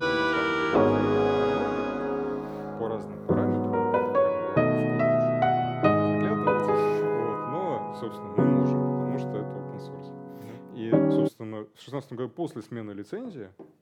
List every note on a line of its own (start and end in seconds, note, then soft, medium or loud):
0.00 0.71 D#2 medium
0.00 0.71 D#3 medium
0.00 0.70 B3 medium
0.00 0.71 E4 medium
0.00 0.72 E4 medium
0.00 0.72 G4 medium
0.00 0.34 B4 loud
0.00 0.72 C#5 medium
0.00 0.71 D#5 medium
0.34 0.76 A#4 medium
0.73 3.25 G#1 medium
0.73 3.26 G#2 medium
0.73 3.24 B3 medium
0.73 2.41 B3 medium
0.73 2.41 C#4 medium
0.73 3.25 F#4 medium
0.73 2.45 G#4 medium
0.73 3.26 G#4 medium
0.73 3.26 A#4 medium
0.77 3.27 C#5 medium
3.29 3.86 G#2 soft
3.29 3.86 F#3 soft
3.29 3.86 B3 medium
3.73 3.94 A#4 medium
3.94 4.15 B4 medium
4.15 4.58 C#5 medium
4.56 5.13 B2 soft
4.56 5.13 D#3 soft
4.56 5.13 A3 medium
4.56 5.00 D#5 medium
4.99 5.43 E5 medium
5.42 5.81 F#5 medium
5.83 6.40 G#2 medium
5.83 6.40 D#3 soft
5.83 6.41 G#3 medium
5.83 6.50 D#5 medium
6.47 6.69 B4 medium
6.68 8.77 G#4 medium
8.38 8.95 C#3 medium
8.38 8.95 F#3 soft
8.38 8.95 B3 medium
10.92 11.29 D#3 medium
10.92 11.29 G3 soft
10.92 11.29 C#4 medium